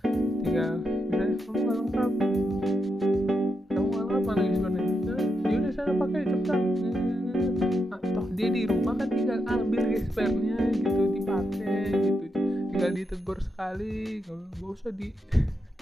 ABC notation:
X:1
M:4/4
L:1/16
Q:"Swing 16ths" 1/4=111
K:Bm
V:1 name="FM electric piano"
[A,B,DF]3 [A,B,DF]3 [A,B,DF]2 [A,B,DF]2 z [A,B,DF]3 [A,B,DF]2 | [G,B,DG]3 [G,B,DG]3 [G,B,DG]2 [G,B,DG]2 z [G,B,DG]3 [G,B,DG]2 | [F,A,DF]3 [F,A,DF]3 [F,A,DF]2 [F,A,DF]2 z [F,A,DF]3 [F,A,DF]2 | [F,^A,CF]3 [F,A,CF]3 [F,A,CF]2 [F,A,CF]2 z [F,A,CF] z2 [F,A,CF]2 |
[A,B,DF]3 [A,B,DF]3 [A,B,DF]2 [A,B,DF]2 z [A,B,DF]3 [A,B,DF]2 | [G,B,DG]3 [G,B,DG]3 [G,B,DG]2 [G,B,DG]2 z [G,B,DG]3 [G,B,DG]2 |]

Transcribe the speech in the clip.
tinggal misalnya kamu nggak lengkap hmm, kamu nggak lengkap mana gespernya nah, yaudah sana pakai cepetan. Nah, toh dia di rumah kan tinggal ambil gespernya gitu dipakai gitu tinggal ditegur sekali nggak usah di